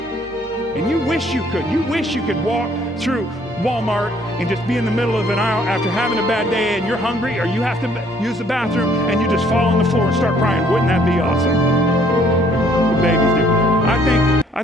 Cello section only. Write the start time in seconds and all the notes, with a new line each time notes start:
Already playing: G4
0.34 A#4
0.76 A4
1.18 F4
1.60 D#4
2.04 D4
3.81 G4
4.25 F4
5.93 A4
6.36 A#4
6.79 A4
7.24 F4
8.62 F2
9.06 F2
9.50 F2
9.93 F2
10.36 F2
10.80 F2
11.23 F2
11.65 F2
12.09 F2
12.52 A2
12.96 A2
13.40 A2
13.82 C3